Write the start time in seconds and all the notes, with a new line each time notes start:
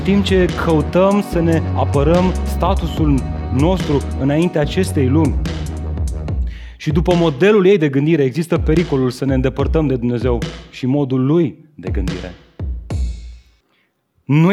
Already playing: D#2 C#3 F#3 A#3 D#4 F#4, downlifter
0.18 F2
0.28 kick, closed hi-hat
0.39 D#2 F#3 D#4 C#5
0.49 snare
0.59 D#2
0.70 closed hi-hat
0.80 closed hi-hat
1.11 closed hi-hat
1.32 A#1 F#3 D#4 C#5
1.42 F#2
1.52 closed hi-hat
1.63 F#2
1.94 F#2, kick, closed hi-hat
2.04 F#3 D#4 C#5
2.14 snare
2.25 C#2
2.35 closed hi-hat
2.46 closed hi-hat
2.66 kick
2.77 closed hi-hat
2.87 D#2
2.97 D#2, kick
3.18 closed hi-hat
3.28 D#2
3.49 F2
3.59 kick, closed hi-hat
3.70 D#2
3.80 snare
3.90 D#2
4.01 closed hi-hat
4.11 closed hi-hat
4.42 closed hi-hat
4.63 A#1
4.73 F#2
4.83 closed hi-hat
4.94 F#2
5.25 D#2, kick, closed hi-hat
5.46 snare
5.66 D#2, closed hi-hat
5.77 closed hi-hat
5.97 kick
6.08 D#2, closed hi-hat
6.28 kick
6.90 kick
7.11 snare
8.56 kick
8.77 snare
9.28 kick
9.59 kick
10.21 kick
10.42 snare
11.87 kick
12.08 snare
12.59 kick
12.90 kick, crash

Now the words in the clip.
timp ce căutăm să ne apărăm statusul nostru înainte acestei lumi, și după modelul ei de gândire există pericolul să ne îndepărtăm de Dumnezeu și modul lui de gândire. Nu